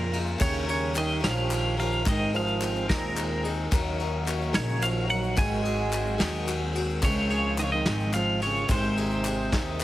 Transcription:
Already playing: F2 A#2 C#3 F3 G#3 A#3 F4 A#4
0.12 G#3 F4 A#4, ride
0.27 shaker
0.38 D#2 C#3 D#3 G3 C#4 G4 A#4 C#5, kick, clap, ride, shaker
0.66 C#3 C#4 G4 A#4, clap, ride
0.70 C#5
0.93 D#3 C#4 G4 A#4, clap, ride, shaker
0.98 D#5
1.09 shaker
1.21 A#1 D#3 F3 C#4 G4 A#4 F5, snare, ride
1.37 shaker
1.49 D#3 C#4 G4 A#4, clap, ride, shaker
1.77 F3 C#4 G4 A#4 F5, ride
1.92 shaker
2.05 G#1 G#2 D#3 G#3 C4 D#4 G#4 D#5, kick, clap, ride, shaker
2.20 clap
2.33 F3 G#3 C4 D#4 G#4 F5, ride
2.48 clap, shaker
2.61 G#3 C4 D#4 G#4, clap, ride, shaker
2.76 clap, shaker
2.89 D#2 G#2 A#2 D#3 G#3 C4 D#4 G#4 A#4, kick, snare, ride
3.16 G#3 C4 D#4 G#4, clap, ride, shaker
3.43 G#3 C4 D#4 G#4, clap, ride
3.71 D#2 D#3 F#3 A#3 C#4 D#4 F#4 A#4, kick, clap, ride, shaker
3.98 C#4 D#4 A#4, clap, ride
4.25 F#3 C#4 D#4 A#4, clap, ride, shaker
4.42 shaker
4.53 A#1 C#3 D#3 F#3 C#4 D#4 A#4 C#5, snare, ride
4.69 shaker
4.80 F3 F#3 C#4 D#4 A#4 F5, clap, ride, shaker
5.08 F#3 C#4 D#4 A#4 F#5, ride
5.23 shaker
5.36 G#1 G#2 D#3 F#3 G#3 C4 F#4 G#4 G#5, kick, clap, ride, shaker
5.62 F#3 C4 F#4 G#4, clap, ride
5.90 F#3 C4 F#4 G#4, clap, ride, shaker
6.06 shaker
6.18 D#2 G#2 D#3 F#3 C4 F#4 G#4, snare, ride
6.35 shaker
6.45 F#3 C4 F#4 G#4, clap, ride, shaker
6.73 F#3 C4 F#4 G#4, ride
6.89 shaker
7.01 C#2 C#3 F3 G#3 C4 F4 G#4 C#5, kick, clap, ride, shaker
7.30 C#3 C4 F4 G#4 C#5, clap, ride
7.58 D#3 G#3 C4 F4 G#4 D#5, clap, ride, shaker
7.64 C#3 C#5
7.72 D#3 D#5, shaker
7.86 G#1 C#3 G#3 C4 F4 G#4, snare, ride
8.00 shaker
8.13 F3 G#3 C4 F4 G#4 F5, clap, ride, shaker
8.40 C#3 C4 F4 G#4 C#5, ride
8.56 shaker
8.68 G#1 G#2 C3 D#3 G#3 C4 D#4 G#4 C5, kick, clap, ride, shaker
8.83 shaker
8.97 G#3 C4 D#4 G#4, ride
9.11 shaker
9.24 G#3 C4 D#4 G#4, clap, ride, shaker
9.52 D#2 G#2 D#3 G#3 C4 D#4 G#4, kick, snare, ride, shaker
9.80 G#3 C4, clap, ride, shaker

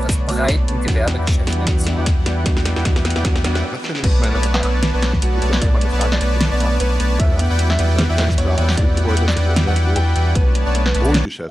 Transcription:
Already playing: B1 D3 A3 B3 F#4 B4 C#5 D5 A5
0.00 D4
0.09 A3, kick, snare, closed hi-hat
0.20 B1 B3 D4 B4 C#5 D5 A5
0.27 D3 A3 B3 C#5, closed hi-hat
0.31 F#4
0.39 F#4
0.48 B1 A3 B3 C#5 D5 A5, kick, snare, closed hi-hat
0.59 D4
0.68 B1 A3 B3 B4 C#5 D5 A5, closed hi-hat
0.79 D4
0.86 E2 E3 G3 B3 D4 E4 F#4 B4 D5 F#5 G5, kick, snare, closed hi-hat
0.90 F#4
0.99 F#4
1.08 B3, snare, closed hi-hat
1.18 E2 E4 B4 D5 F#5 G5
1.27 B3, kick, snare, closed hi-hat
1.38 E4
1.47 E2 B3 E4 B4 D5 F#5 G5, snare, closed hi-hat
1.52 closed hi-hat
1.58 F#4
1.65 E2 E3 G3 B3 D4 E4 F#4 B4 D5 G5, kick, snare, closed hi-hat
1.78 F#4
1.87 B3, snare, closed hi-hat
1.97 E2 E4 B4 D5 F#5 G5
2.06 kick, snare, closed hi-hat
2.17 E4
2.26 E2 B3 E4 B4 D5 F#5 G5, snare, closed hi-hat
2.37 F#4
2.44 E2 E3 G3 B3 D4 E4 D5, kick, snare, closed hi-hat
2.48 F#4
2.57 F#4, snare
2.65 B3, snare, closed hi-hat
2.76 E2 E4 B4 D5 F#5 G5, snare
2.83 E2 E3 G3 B3 D4 E4 B4 F#5 G5, kick, snare, closed hi-hat
2.87 F#4
2.96 F#4, snare
3.05 B3, snare, closed hi-hat
3.10 closed hi-hat
3.16 E2 E4 B4 D5 F#5 G5, snare
3.23 E2 E3 G3 B3 D4 E4 F#4 B4 D5 F#5 G5, kick, snare, closed hi-hat
3.36 F#4, snare
3.43 E2 E3 G3 B3 D4 E4 B4 D5 F#5 G5, snare, closed hi-hat
3.47 F#4
3.55 F#4, snare
3.84 snare
3.95 snare
4.04 B1 A3 B3 D4 B4 C#5 D5 A5, kick, closed hi-hat, crash
4.15 D4
4.23 A3, closed hi-hat
4.34 B1 B3 F#4 B4 C#5 D5 A5
4.43 A3, closed hi-hat
4.54 D4 B4, snare
4.63 B1 A3 B3 B4 C#5 D5 A5, closed hi-hat
4.74 D4
4.83 A3, snare, closed hi-hat
4.93 B1 B3 F#4 B4 C#5 D5 A5
5.02 A3, snare, closed hi-hat
5.13 D4, kick, snare
5.22 B1 A3 B3 F#4 B4 C#5 D5 A5, closed hi-hat
5.33 D4
5.42 B1 A3 B3 B4 C#5 D5 A5, closed hi-hat
5.53 F#4, snare
5.61 B1 A3 B3 B4 C#5 D5, kick, closed hi-hat
5.72 D4
5.81 A3, closed hi-hat
5.92 B1 B3 D4 B4 C#5 D5 A5
6.01 A3, closed hi-hat
6.12 F#4 D5, snare
6.21 B1 A3 B3 B4 C#5 D5 A5, closed hi-hat
6.32 D4
6.41 A3, snare, closed hi-hat
6.51 B1 B3 D4 B4 C#5 D5 A5
6.60 A3, closed hi-hat
6.71 F#4
6.80 B1 A3 B3 B4 C#5 D5 A5, closed hi-hat
6.91 D4
7.00 B1 A3 B3 B4 C#5 D5 A5, closed hi-hat
7.11 D4
7.19 E2 E3 G3 B3 E4 F#4 B4 D5 E5 F#5 G5, kick, closed hi-hat
7.30 F#4
7.39 B3, closed hi-hat
7.50 E2 E4 B4 D5 F#5 G5
7.59 B3, closed hi-hat
7.70 E4 E5, snare
7.79 E2 B3 E4 B4 D5 F#5 G5, closed hi-hat
7.90 F#4
7.98 B3, snare, closed hi-hat
8.09 E2 E4 B4 D5 E5 F#5 G5
8.18 B3, snare, closed hi-hat
8.29 E4, kick, snare
8.38 E2 B3 E4 B4 C#5 D5 F#5 G5, closed hi-hat
8.49 F#4
8.58 E2 B3 E4 B4 D5 F#5 G5, closed hi-hat
8.69 E4, snare
8.77 E2 B3 E4 B4 D5 F#5 G5, kick, closed hi-hat
8.88 E4
8.97 B3, closed hi-hat
9.08 E2 E4 F#4 B4 D5 F#5 G5
9.17 B3, closed hi-hat
9.28 E4 D5, snare
9.37 E2 B3 E4 B4 D5 F#5 G5, closed hi-hat
9.47 E4
9.56 B3, snare, closed hi-hat
9.67 E2 E4 F#4 B4 D5 F#5 G5
9.76 G4, closed hi-hat
9.87 D4
9.96 E2 E4 F#4 B4 D5 F#5 G5, closed hi-hat
10.07 D4
10.16 E2 E4 F#4 B4 D5 F#5 G5, closed hi-hat
10.26 F#4
10.35 B1 A3 B3 B4 C#5 D5 A5, kick, closed hi-hat
10.46 D4
10.55 A3, closed hi-hat
10.66 B1 B3 B4 C#5 D5 A5
10.75 A3, closed hi-hat
10.86 F#4 B4, snare
10.95 B1 A3 B3 B4 C#5 D5 A5, closed hi-hat
11.05 D4
11.14 A3, snare, closed hi-hat

